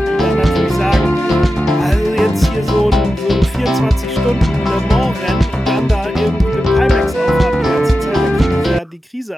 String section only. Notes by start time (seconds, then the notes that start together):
Already playing: D3 F3 A3 C4 F4
2.91 G3 E4
6.90 D3 F3 A3 C4 F4